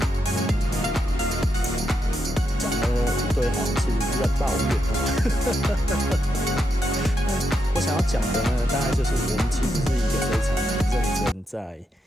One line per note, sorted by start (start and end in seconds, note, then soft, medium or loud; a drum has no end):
0.00 0.23 F#2 loud
0.00 0.45 C#3 medium
0.00 0.47 G#3 medium
0.00 0.18 G#3 medium
0.00 0.18 C#4 medium
0.00 0.47 F#4 medium
0.00 0.18 F#4 medium
0.00 0.18 C#5 medium
0.00 0.18 A#5 medium
0.00 0.18 A#5 loud
0.00 kick loud
0.00 clap loud
0.00 closed hi-hat medium
0.00 tambourine medium
0.14 tambourine soft
0.26 0.47 F#2 loud
0.26 0.46 G#3 medium
0.26 0.46 C#4 medium
0.26 0.46 F#4 medium
0.26 0.46 C#5 medium
0.26 0.46 G#5 medium
0.26 open hi-hat loud
0.37 closed hi-hat medium
0.37 tambourine medium
0.49 0.82 D#1 medium
0.49 2.35 D#3 medium
0.49 2.35 F#3 medium
0.49 0.81 A#3 medium
0.49 0.81 F4 medium
0.49 0.81 F#4 medium
0.49 0.81 D#5 medium
0.49 0.81 F5 loud
0.49 2.35 F5 medium
0.49 kick loud
0.49 closed hi-hat medium
0.49 tambourine medium
0.61 closed hi-hat soft
0.61 tambourine soft
0.72 open hi-hat loud
0.84 1.17 D#1 loud
0.84 1.17 A#3 medium
0.84 1.17 F4 medium
0.84 1.17 F#4 medium
0.84 1.17 D#5 medium
0.84 1.16 F5 medium
0.84 1.17 F5 medium
0.84 closed hi-hat soft
0.84 tambourine medium
0.96 kick loud
0.96 clap loud
0.96 closed hi-hat medium
0.96 tambourine medium
1.08 tambourine soft
1.19 1.52 D#1 loud
1.19 1.52 A#3 medium
1.19 1.52 F4 medium
1.19 1.52 F#4 medium
1.19 1.52 D#5 medium
1.19 1.52 F5 loud
1.19 open hi-hat loud
1.31 closed hi-hat soft
1.31 tambourine medium
1.43 kick loud
1.43 closed hi-hat medium
1.43 tambourine medium
1.54 1.87 D#1 loud
1.54 1.74 A#3 medium
1.54 1.74 F4 medium
1.54 1.74 F#4 medium
1.54 1.74 D#5 medium
1.54 1.74 F#5 loud
1.54 open hi-hat medium
1.54 tambourine soft
1.66 open hi-hat loud
1.78 closed hi-hat soft
1.78 tambourine medium
1.89 2.34 D#1 loud
1.89 2.15 A#3 medium
1.89 2.15 F4 medium
1.89 2.15 F#4 medium
1.89 2.15 D#5 medium
1.89 2.15 F#5 medium
1.89 kick loud
1.89 clap loud
1.89 closed hi-hat medium
1.89 tambourine medium
2.02 tambourine soft
2.13 open hi-hat loud
2.25 closed hi-hat medium
2.25 tambourine medium
2.36 2.69 F#1 loud
2.36 4.22 C#3 medium
2.36 7.95 G#3 medium
2.36 2.69 G#3 medium
2.36 2.69 C#4 medium
2.36 2.69 F#4 medium
2.36 4.22 F#4 medium
2.36 2.69 C#5 medium
2.36 2.69 F#5 loud
2.36 2.69 F#5 medium
2.36 kick loud
2.36 closed hi-hat medium
2.36 tambourine medium
2.48 closed hi-hat soft
2.48 tambourine soft
2.60 open hi-hat loud
2.72 3.04 F#1 medium
2.72 3.04 G#3 medium
2.72 3.04 C#4 medium
2.72 3.04 F#4 medium
2.72 3.04 C#5 medium
2.72 3.04 F#5 medium
2.72 closed hi-hat medium
2.72 tambourine medium
2.83 kick loud
2.83 clap loud
2.83 closed hi-hat medium
2.83 tambourine medium
2.96 tambourine soft
3.07 3.40 F#1 loud
3.07 3.39 G#3 medium
3.07 3.39 C#4 medium
3.07 3.39 F#4 medium
3.07 3.39 C#5 medium
3.07 3.39 F#5 loud
3.07 open hi-hat loud
3.19 closed hi-hat medium
3.19 tambourine medium
3.30 kick loud
3.30 closed hi-hat medium
3.30 tambourine medium
3.42 3.75 F#1 loud
3.42 3.62 G#3 medium
3.42 3.62 C#4 medium
3.42 3.62 F#4 medium
3.42 3.62 C#5 medium
3.42 3.62 G#5 loud
3.42 closed hi-hat soft
3.42 tambourine soft
3.54 open hi-hat loud
3.65 closed hi-hat medium
3.65 tambourine medium
3.77 3.98 F#2 loud
3.77 3.93 G#3 medium
3.77 3.93 C#4 medium
3.77 3.93 F#4 medium
3.77 3.93 C#5 medium
3.77 3.93 A#5 loud
3.77 kick loud
3.77 clap loud
3.77 closed hi-hat medium
3.77 tambourine medium
3.89 tambourine soft
4.01 4.22 F#1 medium
4.01 4.21 G#3 medium
4.01 4.21 C#4 medium
4.01 4.21 F#4 medium
4.01 4.21 C#5 medium
4.01 4.21 G#5 medium
4.01 open hi-hat loud
4.12 closed hi-hat medium
4.12 tambourine medium
4.24 4.57 C#2 loud
4.24 7.95 C#3 medium
4.24 4.56 G#3 medium
4.24 4.56 C#4 medium
4.24 6.10 F4 medium
4.24 4.56 F4 medium
4.24 4.56 F5 loud
4.24 kick loud
4.24 closed hi-hat medium
4.24 tambourine medium
4.36 closed hi-hat soft
4.36 tambourine soft
4.47 open hi-hat loud
4.59 4.92 C#2 loud
4.59 4.92 G#3 medium
4.59 4.92 C#4 medium
4.59 4.92 F4 medium
4.59 4.92 C#5 medium
4.59 4.91 F5 medium
4.59 4.92 F5 medium
4.59 closed hi-hat medium
4.59 tambourine medium
4.71 kick loud
4.71 clap loud
4.71 closed hi-hat medium
4.71 tambourine medium
4.83 tambourine soft
4.94 5.27 C#2 loud
4.94 5.27 G#3 medium
4.94 5.27 C#4 medium
4.94 5.27 F4 medium
4.94 5.27 C#5 medium
4.94 5.27 F5 loud
4.94 open hi-hat loud
5.06 closed hi-hat medium
5.06 tambourine medium
5.18 kick loud
5.18 closed hi-hat medium
5.18 tambourine medium
5.29 5.62 C#2 medium
5.29 5.49 G#3 medium
5.29 5.49 C#4 medium
5.29 5.49 F4 medium
5.29 5.49 C#5 medium
5.29 5.49 G#5 loud
5.29 open hi-hat medium
5.29 tambourine soft
5.41 open hi-hat loud
5.53 closed hi-hat medium
5.53 tambourine medium
5.64 5.86 C#2 loud
5.64 5.80 G#3 medium
5.64 5.80 C#4 medium
5.64 5.80 F4 medium
5.64 5.80 C#5 medium
5.64 5.80 A#5 loud
5.64 kick loud
5.64 clap loud
5.64 closed hi-hat medium
5.64 tambourine medium
5.77 tambourine soft
5.88 6.09 C#2 medium
5.88 6.09 G#3 medium
5.88 6.09 C#4 medium
5.88 6.09 F4 medium
5.88 6.09 C#5 medium
5.88 6.09 G#5 medium
5.88 open hi-hat loud
6.00 closed hi-hat medium
6.00 tambourine medium
6.11 6.44 F#1 medium
6.11 6.44 C#4 medium
6.11 7.97 F#4 loud
6.11 6.44 F#4 medium
6.11 6.44 C#5 medium
6.11 6.44 F#5 loud
6.11 kick loud
6.11 closed hi-hat medium
6.11 tambourine medium
6.23 closed hi-hat soft
6.23 tambourine soft
6.35 open hi-hat loud
6.47 6.79 F#1 medium
6.47 6.79 G#3 medium
6.47 6.79 C#4 medium
6.47 6.79 F#4 medium
6.47 6.79 C#5 medium
6.47 6.79 F#5 medium
6.47 closed hi-hat medium
6.47 tambourine medium
6.58 kick loud
6.58 clap loud
6.58 closed hi-hat medium
6.58 tambourine medium
6.71 tambourine soft
6.82 7.15 F#1 loud
6.82 7.14 G#3 medium
6.82 7.14 C#4 medium
6.82 7.14 F#4 medium
6.82 7.14 C#5 medium
6.82 7.14 F#5 loud
6.82 open hi-hat loud
6.93 closed hi-hat medium
6.93 tambourine medium
7.05 kick loud
7.05 closed hi-hat medium
7.05 tambourine medium
7.17 7.50 F#1 loud
7.17 7.37 G#3 medium
7.17 7.37 C#4 medium
7.17 7.37 F#4 medium
7.17 7.37 C#5 medium
7.17 7.37 G#5 loud
7.17 closed hi-hat soft
7.17 tambourine soft
7.29 open hi-hat loud
7.40 closed hi-hat medium
7.40 tambourine medium
7.52 7.73 F#1 loud
7.52 7.68 G#3 medium
7.52 7.68 C#4 medium
7.52 7.68 F#4 medium
7.52 7.68 C#5 medium
7.52 7.68 A#5 loud
7.52 7.68 A#5 medium
7.52 kick loud
7.52 clap loud
7.52 closed hi-hat medium
7.52 tambourine medium
7.64 tambourine soft
7.75 7.97 F#2 loud
7.75 7.96 G#3 medium
7.75 7.96 C#4 medium
7.75 7.96 F#4 medium
7.75 7.96 C#5 medium
7.75 7.96 G#5 medium
7.75 open hi-hat loud
7.87 closed hi-hat medium
7.87 tambourine medium
7.99 8.32 D#1 medium
7.99 9.85 D#3 medium
7.99 9.85 F#3 medium
7.99 8.31 A#3 medium
7.99 8.31 F4 medium
7.99 8.31 F#4 medium
7.99 8.31 D#5 medium
7.99 8.31 F5 loud
7.99 9.85 F5 medium
7.99 kick loud
7.99 closed hi-hat medium
7.99 tambourine medium
8.11 closed hi-hat soft
8.11 tambourine soft
8.22 open hi-hat loud
8.34 8.67 D#1 loud
8.34 8.67 A#3 medium
8.34 8.67 F4 medium
8.34 8.66 F#4 medium
8.34 8.67 D#5 medium
8.34 8.67 F5 loud
8.34 8.67 F5 medium
8.34 closed hi-hat medium
8.34 tambourine medium
8.46 kick loud
8.46 clap loud
8.46 closed hi-hat medium
8.46 tambourine medium
8.58 closed hi-hat soft
8.58 tambourine soft
8.69 9.02 D#1 loud
8.69 9.02 A#3 medium
8.69 9.02 F4 medium
8.69 9.02 F#4 medium
8.69 9.02 D#5 medium
8.69 9.02 F5 loud
8.69 open hi-hat loud
8.81 closed hi-hat medium
8.81 tambourine medium
8.93 kick loud
8.93 closed hi-hat medium
8.93 tambourine medium
9.04 9.37 D#1 loud
9.04 9.24 A#3 medium
9.04 9.24 F4 medium
9.04 9.24 F#4 medium
9.04 9.24 D#5 medium
9.04 9.24 F#5 loud
9.04 open hi-hat medium
9.04 tambourine soft
9.16 open hi-hat loud
9.28 closed hi-hat medium
9.28 tambourine medium
9.39 9.84 D#1 loud
9.39 9.65 A#3 medium
9.39 9.65 F4 medium
9.39 9.65 F#4 medium
9.39 9.65 D#5 medium
9.39 9.65 F#5 medium
9.39 kick loud
9.39 clap loud
9.39 closed hi-hat medium
9.39 tambourine medium
9.51 closed hi-hat soft
9.51 high tom medium
9.51 tambourine soft
9.63 open hi-hat loud
9.63 mid tom medium
9.75 closed hi-hat medium
9.75 mid tom medium
9.75 tambourine medium
9.86 10.19 F#1 medium
9.86 11.32 C#3 medium
9.86 10.19 G#3 medium
9.86 11.32 G#3 medium
9.86 10.19 C#4 medium
9.86 11.32 F#4 medium
9.86 10.19 F#4 medium
9.86 10.19 C#5 medium
9.86 10.82 C#5 loud
9.86 10.19 F#5 loud
9.86 kick loud
9.86 closed hi-hat medium
9.86 ride medium
9.86 tambourine medium
9.86 crash medium
9.98 closed hi-hat soft
9.98 tambourine soft
10.10 open hi-hat loud
10.10 ride medium
10.22 10.54 F#1 medium
10.22 10.54 G#3 medium
10.22 10.54 C#4 medium
10.22 10.54 F#4 medium
10.22 10.54 C#5 medium
10.22 10.54 F#5 medium
10.22 closed hi-hat medium
10.22 tambourine medium
10.33 kick loud
10.33 clap loud
10.33 closed hi-hat medium
10.33 ride medium
10.33 tambourine medium
10.46 tambourine soft
10.57 10.90 F#1 medium
10.57 10.89 G#3 medium
10.57 10.89 C#4 medium
10.57 10.89 F#4 medium
10.57 10.89 C#5 medium
10.57 10.89 F#5 loud
10.57 open hi-hat loud
10.57 ride medium
10.69 closed hi-hat medium
10.69 tambourine medium
10.80 11.05 F#5 loud
10.80 kick loud
10.80 closed hi-hat medium
10.80 ride medium
10.80 tambourine medium
10.92 11.25 F#1 loud
10.92 11.12 G#3 medium
10.92 11.12 C#4 medium
10.92 11.12 F#4 medium
10.92 11.12 C#5 medium
10.92 11.12 G#5 loud
10.92 closed hi-hat soft
10.92 tambourine soft
11.04 11.29 G#5 loud
11.04 open hi-hat loud
11.04 ride medium
11.16 closed hi-hat medium
11.16 tambourine medium
11.27 11.32 F#2 loud
11.27 11.32 G#3 medium
11.27 11.32 C#4 medium
11.27 11.32 F#4 medium
11.27 11.32 C#5 medium
11.27 11.32 F#5 loud
11.27 11.32 A#5 medium
11.27 11.32 A#5 loud
11.27 kick loud
11.27 clap loud
11.27 closed hi-hat medium
11.27 ride medium
11.27 tambourine medium